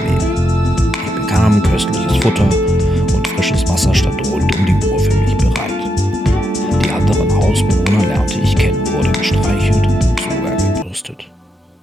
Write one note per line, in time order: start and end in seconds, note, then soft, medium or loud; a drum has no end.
0.00 1.63 F3 medium
0.00 1.63 A3 medium
0.00 1.64 C4 medium
0.00 1.65 E4 medium
0.00 0.23 G4 loud
0.00 1.66 A4 medium
0.00 1.62 E5 medium
0.00 10.82 A5 medium
0.00 3.91 E6 medium
0.08 0.16 F1 loud
0.08 high bongo medium
0.08 cabasa soft
0.20 0.82 F4 loud
0.20 kick medium
0.20 high conga medium
0.20 cabasa medium
0.36 0.70 F1 medium
0.36 cabasa soft
0.49 cabasa soft
0.65 high conga medium
0.65 cabasa soft
0.78 0.88 A1 medium
0.78 1.07 E4 loud
0.78 kick loud
0.78 cabasa medium
0.94 finger snap medium
0.94 cabasa soft
1.06 1.66 E4 medium
1.06 high conga medium
1.06 cabasa soft
1.22 high bongo soft
1.22 low conga medium
1.22 cabasa soft
1.35 1.46 F2 loud
1.35 cabasa medium
1.52 high conga medium
1.52 low conga medium
1.52 cabasa soft
1.63 1.75 F1 loud
1.63 2.04 F3 loud
1.63 2.05 A3 medium
1.63 2.06 C4 medium
1.63 2.06 E4 medium
1.63 1.94 G4 loud
1.63 2.06 A4 loud
1.63 kick loud
1.63 high bongo medium
1.63 cabasa soft
1.81 cabasa soft
1.92 2.23 F4 medium
1.92 low conga medium
1.92 cabasa medium
2.06 3.04 F3 medium
2.06 3.04 A3 medium
2.06 3.05 C4 medium
2.06 high conga medium
2.10 2.17 C2 medium
2.10 3.06 E4 medium
2.10 3.07 A4 loud
2.10 cabasa soft
2.22 2.51 G4 medium
2.22 finger snap medium
2.22 cabasa soft
2.38 2.46 F1 medium
2.38 high bongo medium
2.38 cabasa soft
2.51 3.40 A4 loud
2.51 kick medium
2.51 cabasa medium
2.67 3.01 F1 medium
2.67 cabasa soft
2.79 kick medium
2.79 cabasa soft
2.95 high conga medium
2.95 cabasa soft
3.08 kick loud
3.08 cabasa medium
3.25 finger snap medium
3.25 cabasa soft
3.37 3.97 E4 medium
3.37 high conga medium
3.37 cabasa soft
3.54 kick loud
3.54 high bongo soft
3.54 low conga medium
3.54 cabasa soft
3.66 3.77 F2 medium
3.66 cabasa medium
3.82 3.90 C2 loud
3.82 high conga medium
3.82 low conga medium
3.82 cabasa soft
3.94 4.05 G1 loud
3.94 4.36 G3 medium
3.94 4.36 A#3 medium
3.94 4.36 D4 medium
3.94 4.37 F4 medium
3.94 4.49 G4 medium
3.94 4.37 A4 medium
3.94 kick loud
3.94 cabasa soft
4.12 cabasa soft
4.24 low conga medium
4.24 cabasa medium
4.37 4.48 F1 medium
4.37 6.21 G3 medium
4.37 6.22 A#3 medium
4.37 6.23 D4 medium
4.37 high conga medium
4.37 cabasa soft
4.42 6.24 F4 medium
4.42 6.24 A5 medium
4.52 finger snap medium
4.52 cabasa soft
4.68 4.77 G1 medium
4.68 high bongo medium
4.68 cabasa soft
4.81 5.09 A4 loud
4.81 kick medium
4.81 cabasa medium
4.98 5.32 G1 medium
4.98 cabasa soft
5.10 5.64 A#4 loud
5.10 cabasa soft
5.26 high conga medium
5.26 cabasa soft
5.39 5.50 A#1 medium
5.39 kick loud
5.39 cabasa medium
5.56 finger snap medium
5.56 cabasa soft
5.68 6.28 F4 medium
5.68 high conga medium
5.68 cabasa soft
5.85 high bongo soft
5.85 low conga medium
5.85 cabasa soft
5.97 6.07 G2 loud
5.97 cabasa medium
6.13 high conga medium
6.13 low conga medium
6.13 cabasa soft
6.24 6.36 G1 loud
6.24 6.66 G3 loud
6.24 6.67 A#3 medium
6.24 6.67 D4 medium
6.24 6.68 F4 medium
6.24 6.68 G4 medium
6.24 6.68 A4 loud
6.24 kick loud
6.24 high bongo medium
6.24 cabasa soft
6.43 cabasa soft
6.55 low conga medium
6.55 cabasa medium
6.68 6.79 F1 medium
6.68 7.65 G3 loud
6.68 7.66 A#3 medium
6.68 7.67 D4 medium
6.68 6.80 F4 medium
6.68 high conga medium
6.68 cabasa soft
6.72 7.68 F4 medium
6.72 7.68 A4 loud
6.84 finger snap medium
6.84 cabasa soft
6.99 7.07 G1 loud
6.99 high bongo medium
6.99 cabasa soft
7.12 7.43 A4 medium
7.12 kick medium
7.12 high conga medium
7.12 cabasa medium
7.28 7.63 G1 medium
7.28 cabasa soft
7.41 8.00 A#4 loud
7.41 kick medium
7.41 cabasa soft
7.57 high conga loud
7.57 cabasa soft
7.66 8.52 G3 medium
7.66 8.53 A#3 medium
7.66 8.53 D4 medium
7.66 kick loud
7.71 8.54 F4 medium
7.71 8.55 A4 medium
7.71 cabasa medium
7.86 finger snap medium
7.86 cabasa soft
7.98 8.57 C5 loud
7.98 high conga medium
7.98 cabasa soft
8.15 kick loud
8.15 high bongo medium
8.15 low conga medium
8.15 cabasa soft
8.28 cabasa medium
8.44 8.52 G1 medium
8.44 high conga loud
8.44 low conga medium
8.44 cabasa soft
8.55 8.67 G1 loud
8.55 8.97 G3 medium
8.55 8.97 A#3 medium
8.55 8.98 D4 medium
8.55 8.98 F4 medium
8.55 8.86 A4 loud
8.55 8.99 A4 medium
8.55 10.82 E5 medium
8.55 kick loud
8.55 cabasa soft
8.73 cabasa soft
8.85 9.39 G4 medium
8.85 low conga medium
8.85 cabasa medium
8.99 9.10 F1 medium
8.99 10.82 G3 medium
8.99 10.82 A#3 medium
8.99 10.82 D4 medium
8.99 high conga loud
8.99 cabasa soft
9.03 10.82 F3 medium
9.03 10.82 A4 medium
9.14 finger snap medium
9.14 cabasa soft
9.31 9.38 G1 loud
9.31 high bongo medium
9.31 cabasa soft
9.43 10.26 F4 loud
9.43 kick medium
9.43 high conga medium
9.43 cabasa medium
9.59 9.93 G1 medium
9.59 cabasa soft
9.72 cabasa soft
9.89 high conga medium
9.89 cabasa soft
10.01 10.11 A#1 medium
10.01 kick loud
10.01 cabasa medium
10.18 finger snap medium
10.18 cabasa soft
10.30 10.82 E4 loud
10.30 high conga medium
10.30 cabasa soft
10.45 high bongo soft
10.45 low conga medium
10.45 cabasa soft
10.58 10.69 G2 medium
10.58 cabasa medium
10.75 high conga loud
10.75 low conga medium
10.75 cabasa soft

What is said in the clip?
Leben. Ich bekam köstliches Futter und frisches Wasser stand rund um die Uhr für mich bereit. Die anderen Hausbewohner lernte ich kennen, wurde gestreichelt und sogar gebürstet.